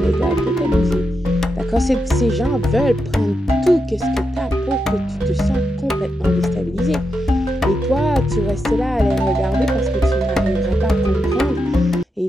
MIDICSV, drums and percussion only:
0, 0, Header, 1, 2, 480
1, 0, Start_track
1, 0, Tempo, 688863
1, 502, Time_signature, 4, 2, 24, 8
1, 8381, End_track
2, 0, Start_track
2, 0, Title_t, "Djembe"
2, 164, Note_on_c, 9, 64, 37
2, 234, Note_off_c, 9, 64, 0
2, 266, Note_on_c, 9, 62, 45
2, 335, Note_off_c, 9, 62, 0
2, 399, Note_on_c, 9, 62, 47
2, 469, Note_off_c, 9, 62, 0
2, 512, Note_on_c, 9, 64, 60
2, 582, Note_off_c, 9, 64, 0
2, 642, Note_on_c, 9, 62, 52
2, 712, Note_off_c, 9, 62, 0
2, 879, Note_on_c, 9, 62, 21
2, 879, Note_on_c, 9, 63, 43
2, 949, Note_off_c, 9, 62, 0
2, 949, Note_off_c, 9, 63, 0
2, 995, Note_on_c, 9, 62, 66
2, 1064, Note_off_c, 9, 62, 0
2, 1228, Note_on_c, 9, 64, 58
2, 1298, Note_off_c, 9, 64, 0
2, 1362, Note_on_c, 9, 62, 22
2, 1432, Note_off_c, 9, 62, 0
2, 1466, Note_on_c, 9, 62, 57
2, 1466, Note_on_c, 9, 63, 62
2, 1535, Note_off_c, 9, 62, 0
2, 1535, Note_off_c, 9, 63, 0
2, 1840, Note_on_c, 9, 62, 55
2, 1840, Note_on_c, 9, 64, 54
2, 1910, Note_off_c, 9, 62, 0
2, 1910, Note_off_c, 9, 64, 0
2, 2080, Note_on_c, 9, 63, 58
2, 2149, Note_off_c, 9, 63, 0
2, 2186, Note_on_c, 9, 62, 65
2, 2255, Note_off_c, 9, 62, 0
2, 2314, Note_on_c, 9, 62, 19
2, 2384, Note_off_c, 9, 62, 0
2, 2425, Note_on_c, 9, 64, 59
2, 2495, Note_off_c, 9, 64, 0
2, 2554, Note_on_c, 9, 62, 57
2, 2623, Note_off_c, 9, 62, 0
2, 2790, Note_on_c, 9, 62, 20
2, 2790, Note_on_c, 9, 63, 53
2, 2860, Note_off_c, 9, 62, 0
2, 2860, Note_off_c, 9, 63, 0
2, 2903, Note_on_c, 9, 62, 64
2, 2972, Note_off_c, 9, 62, 0
2, 3142, Note_on_c, 9, 64, 60
2, 3212, Note_off_c, 9, 64, 0
2, 3282, Note_on_c, 9, 62, 21
2, 3352, Note_off_c, 9, 62, 0
2, 3389, Note_on_c, 9, 62, 67
2, 3389, Note_on_c, 9, 63, 63
2, 3458, Note_off_c, 9, 62, 0
2, 3458, Note_off_c, 9, 63, 0
2, 3759, Note_on_c, 9, 62, 51
2, 3759, Note_on_c, 9, 64, 50
2, 3828, Note_off_c, 9, 62, 0
2, 3828, Note_off_c, 9, 64, 0
2, 4113, Note_on_c, 9, 62, 73
2, 4182, Note_off_c, 9, 62, 0
2, 4248, Note_on_c, 9, 62, 20
2, 4317, Note_off_c, 9, 62, 0
2, 4357, Note_on_c, 9, 64, 60
2, 4427, Note_off_c, 9, 64, 0
2, 4485, Note_on_c, 9, 62, 59
2, 4555, Note_off_c, 9, 62, 0
2, 4728, Note_on_c, 9, 62, 21
2, 4728, Note_on_c, 9, 63, 52
2, 4798, Note_off_c, 9, 62, 0
2, 4798, Note_off_c, 9, 63, 0
2, 4836, Note_on_c, 9, 62, 59
2, 4905, Note_off_c, 9, 62, 0
2, 5073, Note_on_c, 9, 64, 70
2, 5143, Note_off_c, 9, 64, 0
2, 5207, Note_on_c, 9, 62, 20
2, 5277, Note_off_c, 9, 62, 0
2, 5312, Note_on_c, 9, 62, 73
2, 5312, Note_on_c, 9, 63, 73
2, 5382, Note_off_c, 9, 62, 0
2, 5382, Note_off_c, 9, 63, 0
2, 5686, Note_on_c, 9, 62, 52
2, 5686, Note_on_c, 9, 64, 52
2, 5756, Note_off_c, 9, 62, 0
2, 5756, Note_off_c, 9, 64, 0
2, 5918, Note_on_c, 9, 63, 54
2, 5988, Note_off_c, 9, 63, 0
2, 6027, Note_on_c, 9, 62, 69
2, 6097, Note_off_c, 9, 62, 0
2, 6157, Note_on_c, 9, 62, 17
2, 6227, Note_off_c, 9, 62, 0
2, 6266, Note_on_c, 9, 62, 20
2, 6266, Note_on_c, 9, 64, 64
2, 6336, Note_off_c, 9, 62, 0
2, 6336, Note_off_c, 9, 64, 0
2, 6392, Note_on_c, 9, 62, 58
2, 6462, Note_off_c, 9, 62, 0
2, 6502, Note_on_c, 9, 62, 20
2, 6572, Note_off_c, 9, 62, 0
2, 6632, Note_on_c, 9, 63, 53
2, 6702, Note_off_c, 9, 63, 0
2, 6744, Note_on_c, 9, 62, 62
2, 6814, Note_off_c, 9, 62, 0
2, 6984, Note_on_c, 9, 64, 68
2, 7054, Note_off_c, 9, 64, 0
2, 7222, Note_on_c, 9, 62, 70
2, 7222, Note_on_c, 9, 63, 74
2, 7292, Note_off_c, 9, 62, 0
2, 7292, Note_off_c, 9, 63, 0
2, 7353, Note_on_c, 9, 62, 20
2, 7423, Note_off_c, 9, 62, 0
2, 7460, Note_on_c, 9, 62, 26
2, 7529, Note_off_c, 9, 62, 0
2, 7593, Note_on_c, 9, 62, 60
2, 7593, Note_on_c, 9, 64, 58
2, 7662, Note_off_c, 9, 62, 0
2, 7662, Note_off_c, 9, 64, 0
2, 7831, Note_on_c, 9, 62, 26
2, 7831, Note_on_c, 9, 63, 65
2, 7901, Note_off_c, 9, 62, 0
2, 7901, Note_off_c, 9, 63, 0
2, 7943, Note_on_c, 9, 62, 78
2, 8013, Note_off_c, 9, 62, 0
2, 8184, Note_on_c, 9, 64, 73
2, 8253, Note_off_c, 9, 64, 0
2, 8315, Note_on_c, 9, 62, 61
2, 8381, Note_off_c, 9, 62, 0
2, 8381, End_track
0, 0, End_of_file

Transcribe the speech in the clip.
les doigts, elle peut t'abuser. D'accord? Ces gens veulent prendre tout qu'est-ce que tu as pour que tu te sens complètement déstabilisé. Et toi, tu restes là à les regarder parce que tu n'arriveras pas à comprendre. Et